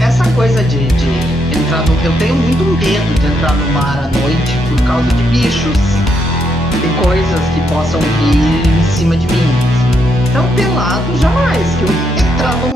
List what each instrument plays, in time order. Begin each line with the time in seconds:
Already playing: fingered electric bass B1, distorted electric guitar B2, synth drone E3 F#4 B4
0.24 snare, ride
0.57 ride
0.90 fingered electric bass E1, distorted electric guitar E2, kick, ride
1.22 ride
1.54 fingered electric bass D2, distorted electric guitar D3, snare, ride
1.86 fingered electric bass E1, distorted electric guitar E2, kick, ride
2.20 ride
2.52 ride
2.84 fingered electric bass A1, distorted electric guitar A2, snare, ride
3.15 fingered electric bass E1, distorted electric guitar E2, kick, ride
3.48 fingered electric bass G1, distorted electric guitar G2, kick, ride
3.80 fingered electric bass E1, distorted electric guitar E2, ride
4.13 fingered electric bass B1, distorted electric guitar B2, snare, ride
4.46 ride
4.64 snare
4.78 fingered electric bass B1, distorted electric guitar B2, kick, ride
5.10 fingered electric bass A#1, distorted electric guitar A#2, kick, ride
5.42 fingered electric bass E1, distorted electric guitar E2, snare, ride
5.75 fingered electric bass G1, distorted electric guitar G2, kick, ride
5.94 snare
6.06 fingered electric bass E1, distorted electric guitar E2, synth drone A3, kick, crash
6.41 ride
6.71 fingered electric bass D2, distorted electric guitar D3, snare, ride
7.04 fingered electric bass E1, distorted electric guitar E2, kick, ride
7.36 ride
7.68 ride
8.00 fingered electric bass A1, distorted electric guitar A2, snare, ride
8.32 fingered electric bass E1, distorted electric guitar E2, kick, ride
8.51 snare
8.64 fingered electric bass G1, distorted electric guitar G2, kick, ride
8.96 fingered electric bass E1, distorted electric guitar E2, ride
9.29 fingered electric bass B1, distorted electric guitar B2, snare, ride
9.61 ride
9.93 kick, ride
10.26 ride
10.58 snare, ride
10.90 ride
11.21 fingered electric bass E1, distorted electric guitar E2, kick, ride
11.54 ride
11.86 fingered electric bass D2, distorted electric guitar D3, snare, ride
12.19 fingered electric bass E1, distorted electric guitar E2, kick, ride
12.39 snare
12.52 ride